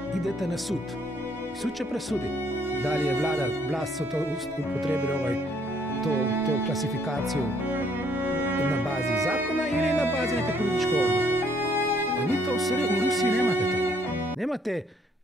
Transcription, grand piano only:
Already playing: B1 D4 E4
0.06 B2
0.28 D4
0.49 E4
0.71 B2
0.93 E4
1.16 D4
1.37 E4
1.60 G#4
1.84 D4
2.08 C#2
2.29 C#4
2.51 E4
2.72 C#3
2.93 C#4
3.14 E4
3.36 C#3
3.56 E4
3.77 D4
3.99 E4
4.20 A4
4.42 C#4
4.63 F#2
4.84 C#4
5.06 F#4
5.26 C#3
5.47 C#4
5.67 F#4
5.89 C#3
6.11 F#4
6.32 E4
6.52 F#4
6.74 A4
6.95 C#4
7.16 B1
7.38 B3
7.59 F#4
7.80 F#2
8.02 B3
8.23 F#4
8.44 F#2
8.65 F#4
8.86 E4
9.07 F#4
9.29 A4
9.50 B3
9.72 E2
9.95 B3
10.15 E4
10.36 B2
10.58 B3
10.79 E4
11.00 B2
11.21 E4
11.42 D4
11.64 E4
11.86 G#4
12.07 B3
12.29 F#2
12.51 D4
12.73 F#3
12.94 D4
13.17 F#3
13.39 D4
13.62 F#3
13.86 D4
14.08 E2

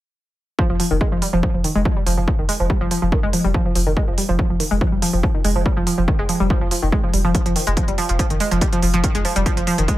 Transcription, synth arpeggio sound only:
0.59 F3
0.70 F3
0.80 F3
0.91 D#3
1.01 G#3
1.12 F3
1.22 G3
1.33 F3
1.43 F3
1.54 F3
1.64 D#3
1.75 G#3
1.85 F3
1.97 G3
2.06 F3
2.18 F3
2.28 F3
2.39 D#3
2.49 G#3
2.60 F3
2.70 G3
2.81 F3
2.91 F3
3.02 F3
3.12 D#3
3.23 G#3
3.33 F3
3.44 G3
3.54 F3
3.66 F3
3.76 F3
3.87 D#3
3.97 G#3
4.08 F3
4.18 G3
4.29 F3
4.39 F3
4.50 F3
4.60 D#3
4.71 G#3
4.81 F3
4.92 G3
5.02 F3
5.13 F3
5.23 F3
5.34 D#3
5.45 G#3
5.56 F3
5.66 G3
5.77 F3
5.87 F3
5.98 F3
6.08 D#3
6.19 G#3
6.29 F3
6.40 G3
6.50 F3
6.61 F3
6.71 F3
6.82 D#3
6.92 G#3
7.04 F3
7.14 G3
7.25 F3
7.35 F3
7.46 F3
7.56 D#3
7.67 G#3
7.77 F3
7.88 G3
7.98 F3
8.09 F3
8.19 F3
8.30 D#3
8.40 G#3
8.52 F3
8.62 G3
8.73 F3
8.83 F3
8.94 F3
9.04 D#3
9.15 G#3
9.25 F3
9.36 G3
9.46 F3
9.57 F3
9.67 F3
9.78 D#3
9.88 G#3

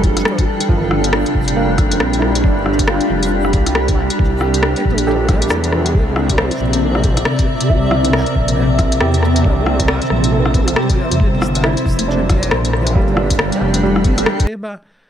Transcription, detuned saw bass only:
Already playing: F1
0.69 G1
1.34 F1
2.00 A#1
2.44 G1
3.09 F1
3.31 F1
3.53 C2
4.19 C2
4.85 A#1
5.51 E2
5.94 C2
6.60 A#1
7.69 C2
8.35 A#1
9.01 E2
9.45 C2
10.10 A#1
11.11 E2
11.20 G1
11.86 F1
12.52 A#1
12.95 G1
13.61 F1

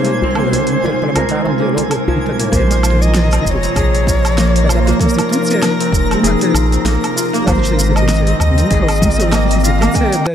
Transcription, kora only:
Already playing: F3 C4 F4
0.05 A#3
0.23 C4
0.36 A#3
0.85 F4
1.16 A#4
1.29 C4
1.47 F4
1.60 A#3
2.08 F3
2.39 A#3
2.52 A#3
2.83 F4
3.32 C4
3.63 C4
3.76 G#4
4.07 F4
4.25 C4
4.38 A#3
4.69 F4
4.87 A#3
5.01 A#3
5.31 F4
5.80 C4
6.11 C4
6.23 G#4
6.55 F4
6.72 C4
6.85 A#3
7.16 F4
7.33 A#3
7.47 A#3
7.77 F4
8.27 C4
8.57 C4
8.70 G#4
9.02 F4
9.19 C4
9.32 A#3
9.63 F4
9.81 A#3
9.94 A#3

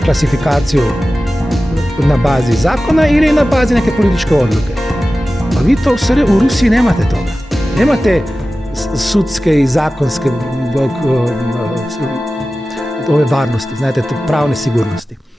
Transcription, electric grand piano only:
0.01 A#3 C#4 F4 C5
0.76 A#3 C#4 F4 C5
2.01 A#3 C#4 F4 C5
2.76 A#3 C#4 F4
3.26 A#3 C#4 F4 C5
4.01 A#3 C#4 F4 C5
4.75 A#3 C#4 F4 C5
6.01 A#3 C#4 F4 C5
6.76 A#3 C#4 F4
7.51 A#3 C#4 F4 C5
8.01 A3 E4 F4 C5
8.77 A3 E4 F4 C5
10.02 A3 E4 F4 C5
10.77 A3 E4 F4 A4
11.27 A3 E4 F4 C5
12.01 A3 E4 F4 C5
12.77 A3 E4 F4 C5
14.02 A3 E4 F4 C5
14.78 A3 E4 F4 A4

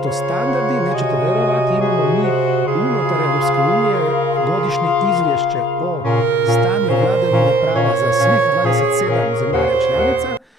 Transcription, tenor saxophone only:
0.08 F4
0.95 F#4
1.81 F#4
2.66 F4
4.33 F4
6.04 C#4
6.47 C#4
6.89 C#4
7.33 C#4
7.75 C#4
8.20 C#4
8.64 C#4
9.09 C#4
9.53 A#3
9.97 A#3

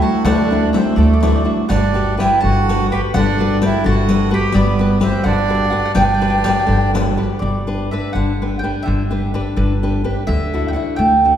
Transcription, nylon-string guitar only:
0.03 D4 E4 F#4
0.26 A3
0.51 D4 E4 F#4
0.74 D4 E4 F#4
0.98 A3
1.22 D4 E4 F#4
1.44 D4 E4 F#4
1.68 G3
1.94 F#4 G4 B4
2.17 F#4 G4 B4
2.42 D3
2.69 F#4 G4 B4
2.91 F#4 G4 B4
3.15 D3
3.40 F#4 G4 B4
3.62 F#4 G4 B4
3.84 D3
4.09 F#4 G4 B4
4.30 F#4 G4 B4
4.53 G3
4.79 F#4 G4 B4
5.00 F#4 G4 B4
5.24 D3
5.49 F#4 G4 B4
5.71 F#4 G4 B4
5.95 B3
6.21 F#4 G4 B4
6.45 F#4 G4 B4
6.67 D3
6.94 F#4 G4 B4
7.17 F#4 G4 B4
7.42 G3
7.67 D4 G4 B4
7.92 D4 G4 B4
8.16 D3
8.42 D4 G4 B4
8.63 D4 G4 B4
8.86 D3
9.11 D4 G4 B4
9.34 D4 G4 B4
9.56 D3
9.83 D4 G4 B4
10.04 D4 G4 B4
10.27 D3
10.54 D4 E4 F#4
10.74 D4 E4 F#4
10.98 A3
11.25 D4 E4 F#4

